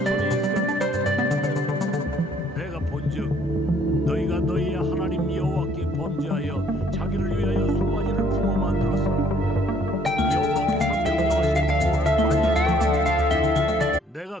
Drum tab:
SH |xxxxxxxxxxxxxxxx|----------------|----------------|----------------|
CG |----o----o----o-|----------------|----------------|----------------|

SH |----------------|xxxxxxxxxxxxxxxx|xxxxxxxxxxxxxxxx|
CG |----------------|-o---oo---------|-o-o--o---------|